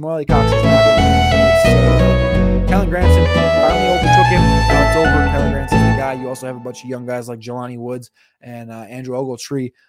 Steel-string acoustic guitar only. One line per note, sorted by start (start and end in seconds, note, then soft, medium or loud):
0.29 0.50 C#3 medium
0.29 0.51 E3 medium
0.29 0.51 A3 medium
0.29 0.51 C#4 medium
0.29 0.51 A4 medium
0.62 0.74 C#3 medium
0.62 0.74 E3 medium
0.62 0.74 A3 medium
0.62 0.75 C#4 medium
0.62 0.75 A4 medium
0.97 1.18 C#3 medium
0.97 1.19 E3 medium
0.97 1.19 A3 medium
0.97 1.19 C#4 medium
0.97 1.19 A4 medium
1.31 1.42 C#3 medium
1.31 1.43 E3 medium
1.31 1.43 A3 medium
1.31 1.43 C#4 medium
1.31 1.43 A4 medium
1.66 1.87 B2 medium
1.66 1.87 F#3 medium
1.66 1.87 B3 medium
1.66 1.87 D#4 medium
1.66 1.87 F#4 medium
1.99 2.10 B2 medium
1.99 2.10 F#3 medium
1.99 2.11 B3 medium
1.99 2.11 D#4 medium
1.99 2.11 F#4 medium
2.34 2.55 B2 medium
2.34 2.55 F#3 medium
2.34 2.55 B3 medium
2.34 2.55 D#4 medium
2.34 2.55 F#4 medium
2.67 2.78 B2 medium
2.67 2.79 F#3 medium
2.67 2.79 B3 medium
2.67 2.79 D#4 medium
2.67 2.79 F#4 medium
3.01 3.22 E3 medium
3.01 3.23 B3 medium
3.01 3.23 D4 medium
3.01 3.23 G#4 medium
3.34 3.46 E3 medium
3.34 3.46 B3 medium
3.34 3.46 D4 medium
3.34 3.46 G#4 medium
3.68 3.90 E3 medium
3.68 3.90 B3 medium
3.68 3.90 D4 medium
3.68 3.90 G#4 medium
4.03 4.14 E3 medium
4.03 4.14 B3 medium
4.03 4.14 D4 medium
4.03 4.14 G#4 medium
4.36 4.58 C#3 medium
4.36 4.58 E3 medium
4.36 4.58 A3 medium
4.36 4.58 C#4 medium
4.36 4.58 A4 medium
4.70 4.81 C#3 medium
4.70 4.82 E3 medium
4.70 4.82 A3 medium
4.70 4.82 C#4 medium
4.70 4.82 A4 medium
5.04 5.26 C#3 medium
5.04 5.26 E3 medium
5.04 5.26 A3 medium
5.04 5.26 C#4 medium
5.04 5.26 A4 medium
5.38 5.49 C#3 medium
5.38 5.49 E3 medium
5.38 5.50 A3 medium
5.38 5.50 C#4 medium
5.38 5.50 A4 medium
5.72 5.89 A2 medium
5.72 5.89 C#3 medium
5.72 5.89 E3 medium
5.72 5.89 A3 medium
5.72 5.90 C#4 medium
5.72 5.90 A4 medium